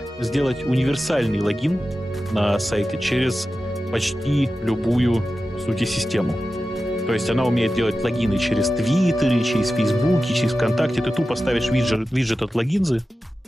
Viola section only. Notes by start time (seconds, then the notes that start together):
Already playing: F#4 A#4
1.76 A3 F#4
4.96 A3 F#4
8.16 B3 F#4
11.36 B3 F#4